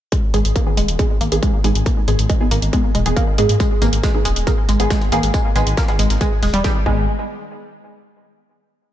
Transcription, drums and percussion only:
0.12 kick loud
0.12 closed hi-hat medium
0.34 open hi-hat loud
0.45 closed hi-hat medium
0.56 kick loud
0.56 closed hi-hat medium
0.77 open hi-hat loud
0.88 closed hi-hat medium
0.99 kick loud
0.99 closed hi-hat medium
1.21 open hi-hat loud
1.32 closed hi-hat medium
1.43 kick loud
1.43 closed hi-hat medium
1.64 open hi-hat loud
1.75 closed hi-hat medium
1.86 kick loud
1.86 closed hi-hat medium
2.08 open hi-hat loud
2.19 closed hi-hat medium
2.30 kick loud
2.30 closed hi-hat medium
2.51 open hi-hat loud
2.62 closed hi-hat medium
2.73 kick loud
2.73 closed hi-hat medium
2.95 open hi-hat loud
3.06 closed hi-hat medium
3.17 kick loud
3.17 closed hi-hat medium
3.38 open hi-hat loud
3.49 closed hi-hat medium
3.60 kick loud
3.60 closed hi-hat medium
3.60 tambourine medium
3.82 open hi-hat loud
3.82 tambourine medium
3.93 closed hi-hat medium
4.03 kick loud
4.03 snare loud
4.03 closed hi-hat medium
4.03 tambourine medium
4.25 open hi-hat loud
4.25 tambourine medium
4.36 closed hi-hat medium
4.47 kick loud
4.47 closed hi-hat medium
4.47 tambourine medium
4.69 open hi-hat loud
4.69 tambourine medium
4.80 closed hi-hat medium
4.90 kick loud
4.90 snare loud
4.90 closed hi-hat medium
4.90 tambourine medium
5.02 closed hi-hat soft
5.12 open hi-hat loud
5.12 tambourine medium
5.23 closed hi-hat medium
5.23 closed hi-hat soft
5.34 kick loud
5.34 closed hi-hat medium
5.34 tambourine medium
5.56 open hi-hat loud
5.56 tambourine medium
5.67 closed hi-hat medium
5.77 kick loud
5.77 snare loud
5.77 closed hi-hat medium
5.77 tambourine medium
5.88 closed hi-hat soft
5.99 open hi-hat loud
5.99 tambourine medium
6.10 snare medium
6.10 closed hi-hat medium
6.21 kick loud
6.21 closed hi-hat medium
6.21 tambourine medium
6.43 open hi-hat loud
6.43 open hi-hat medium
6.54 closed hi-hat medium
6.64 kick loud
6.64 snare loud
6.64 closed hi-hat medium
6.64 tambourine medium
6.86 kick loud

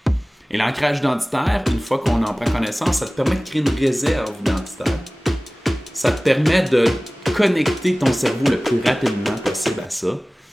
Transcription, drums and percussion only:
0.06 kick loud
1.46 kick medium
1.66 kick medium
1.66 snare soft
1.66 closed hi-hat medium
1.86 closed hi-hat medium
2.06 kick medium
2.06 snare soft
2.06 closed hi-hat medium
2.27 closed hi-hat medium
2.46 kick medium
2.46 snare soft
2.46 closed hi-hat medium
2.67 closed hi-hat medium
2.86 kick medium
2.86 snare medium
2.86 closed hi-hat medium
2.97 closed hi-hat medium
3.07 closed hi-hat medium
3.26 kick medium
3.26 snare soft
3.26 closed hi-hat medium
3.47 closed hi-hat medium
3.66 kick medium
3.66 snare medium
3.66 closed hi-hat medium
3.87 closed hi-hat medium
4.06 kick medium
4.06 snare medium
4.06 closed hi-hat medium
4.26 closed hi-hat medium
4.46 kick medium
4.46 snare medium
4.46 closed hi-hat medium
4.57 closed hi-hat medium
4.66 closed hi-hat medium
4.86 kick medium
4.86 snare medium
4.86 closed hi-hat medium
5.06 closed hi-hat medium
5.26 kick loud
5.26 snare medium
5.26 closed hi-hat medium
5.46 closed hi-hat medium
5.66 kick medium
5.66 snare medium
5.66 closed hi-hat medium
5.86 closed hi-hat medium
6.06 kick medium
6.06 snare medium
6.06 closed hi-hat medium
6.17 closed hi-hat medium
6.26 closed hi-hat medium
6.46 kick medium
6.46 snare medium
6.46 closed hi-hat medium
6.66 closed hi-hat medium
6.86 kick medium
6.86 snare medium
6.86 closed hi-hat medium
7.06 closed hi-hat medium
7.26 kick medium
7.26 snare medium
7.26 closed hi-hat medium
7.46 closed hi-hat medium
7.66 kick medium
7.66 snare medium
7.66 closed hi-hat medium
7.77 closed hi-hat medium
7.86 closed hi-hat medium
8.06 kick loud
8.06 snare medium
8.06 closed hi-hat medium
8.26 snare medium
8.26 closed hi-hat medium
8.46 kick medium
8.46 snare medium
8.46 closed hi-hat medium
8.66 snare medium
8.66 closed hi-hat medium
8.86 kick medium
8.86 snare medium
8.86 closed hi-hat medium
9.06 snare medium
9.06 closed hi-hat medium
9.26 kick medium
9.26 snare medium
9.26 closed hi-hat medium
9.37 closed hi-hat medium
9.46 snare medium
9.46 closed hi-hat medium
9.66 kick loud
9.66 snare medium
9.66 closed hi-hat medium

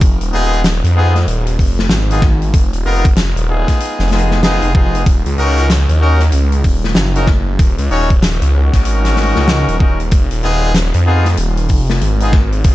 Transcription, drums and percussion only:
0.01 kick loud
0.01 closed hi-hat medium
0.21 closed hi-hat medium
0.33 open hi-hat medium
0.53 closed hi-hat medium
0.64 snare loud
0.64 closed hi-hat medium
0.84 closed hi-hat medium
1.15 snare soft
1.15 closed hi-hat medium
1.28 closed hi-hat medium
1.47 closed hi-hat medium
1.59 kick medium
1.59 open hi-hat medium
1.79 snare medium
1.89 snare loud
1.89 closed hi-hat medium
2.10 closed hi-hat medium
2.22 kick loud
2.22 snare medium
2.42 closed hi-hat medium
2.54 kick loud
2.54 closed hi-hat medium
2.73 closed hi-hat medium
2.86 open hi-hat medium
3.05 kick loud
3.05 closed hi-hat medium
3.16 snare loud
3.16 closed hi-hat loud
3.37 closed hi-hat medium
3.67 kick medium
3.67 snare soft
3.67 closed hi-hat medium
3.80 closed hi-hat medium
3.99 snare soft
3.99 closed hi-hat soft
4.08 snare soft
4.08 closed hi-hat soft
4.12 open hi-hat medium
4.18 closed hi-hat medium
4.31 snare soft
4.43 snare loud
4.43 closed hi-hat medium
4.62 closed hi-hat medium
4.75 kick loud
4.95 closed hi-hat medium
5.06 kick loud
5.06 closed hi-hat medium
5.26 closed hi-hat medium
5.38 open hi-hat medium
5.57 closed hi-hat soft
5.70 snare loud
5.70 closed hi-hat medium
5.89 closed hi-hat medium
6.20 snare soft
6.20 closed hi-hat medium
6.32 closed hi-hat medium
6.52 closed hi-hat medium
6.64 kick medium
6.64 open hi-hat medium
6.84 snare soft
6.95 snare loud
6.95 closed hi-hat medium
7.15 closed hi-hat medium
7.27 kick loud
7.27 snare medium
7.59 kick loud
7.59 closed hi-hat medium
7.78 closed hi-hat medium
7.91 open hi-hat medium
8.10 kick loud
8.10 closed hi-hat medium
8.22 snare loud
8.22 closed hi-hat medium
8.42 closed hi-hat medium
8.73 kick medium
8.73 snare soft
8.73 closed hi-hat medium
8.85 closed hi-hat medium
9.05 snare soft
9.05 closed hi-hat medium
9.16 snare soft
9.16 open hi-hat medium
9.36 snare soft
9.48 snare loud
9.48 closed hi-hat medium
9.68 closed hi-hat medium
9.80 kick loud
10.00 closed hi-hat medium
10.11 kick loud
10.11 closed hi-hat loud
10.31 closed hi-hat medium
10.43 open hi-hat medium
10.62 closed hi-hat medium
10.74 snare loud
10.74 closed hi-hat medium
10.94 closed hi-hat medium
11.25 snare soft
11.25 closed hi-hat medium
11.37 closed hi-hat medium
11.57 closed hi-hat medium
11.69 kick medium
11.69 open hi-hat medium
11.90 snare medium
12.01 closed hi-hat medium
12.20 closed hi-hat medium
12.32 kick loud
12.32 snare medium
12.52 closed hi-hat medium
12.64 kick loud
12.64 closed hi-hat loud

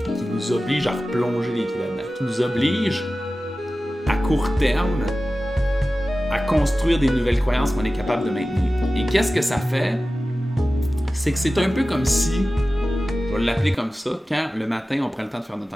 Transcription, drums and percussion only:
4.07 cajon bass loud
4.32 cajon slap soft
4.57 cajon bass medium
4.81 cajon slap soft
5.08 cajon slap loud
5.32 cajon slap soft
5.57 cajon bass loud
5.82 cajon bass loud
6.07 cajon slap soft
6.32 cajon slap soft
6.57 cajon bass loud
7.08 cajon slap loud
7.32 cajon bass medium
7.57 cajon slap soft
7.69 cajon slap soft
7.82 cajon slap soft
7.94 cajon slap soft
8.07 cajon slap soft
8.32 cajon slap soft
8.57 cajon bass medium
8.81 cajon slap soft
9.08 cajon slap loud
9.32 cajon slap soft
9.57 cajon bass loud
9.82 cajon slap soft
10.07 cajon slap soft
10.32 cajon slap soft
10.57 cajon bass loud
11.08 cajon slap loud
11.32 cajon slap soft
11.69 cajon slap soft
11.82 cajon slap soft
11.95 cajon slap soft
12.07 cajon bass loud
12.32 cajon slap soft
12.57 cajon bass loud
13.09 cajon slap loud
13.32 cajon slap soft
13.57 cajon bass loud

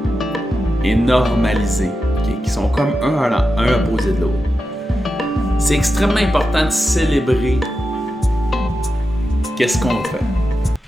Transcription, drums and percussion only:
0.05 kick loud
0.05 mid tom medium
0.35 cross-stick medium
0.51 kick loud
0.51 mid tom medium
0.96 kick loud
1.26 mid tom medium
1.56 cross-stick medium
2.47 kick loud
2.77 cross-stick medium
2.94 kick medium
3.38 kick loud
3.68 mid tom medium
3.85 kick medium
3.99 cross-stick medium
4.89 kick loud
4.89 mid tom medium
5.20 cross-stick medium
5.36 kick loud
5.36 mid tom medium
5.80 kick loud
6.11 mid tom medium
6.27 kick medium
6.41 cross-stick medium
7.32 kick loud
7.62 cross-stick medium
7.78 kick medium
8.23 kick loud
8.23 shaker medium
8.53 mid tom medium
8.69 kick medium
8.84 shaker medium
9.44 shaker medium
9.74 kick loud
9.74 mid tom medium
10.05 cross-stick medium
10.05 shaker medium
10.21 kick loud
10.21 mid tom medium
10.65 kick loud
10.65 shaker medium

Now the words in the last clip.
et normaliser qui sont comme un, à, un opposé de l'autre. C'est extrêmement important de célébrer qu'est-ce qu'on fait.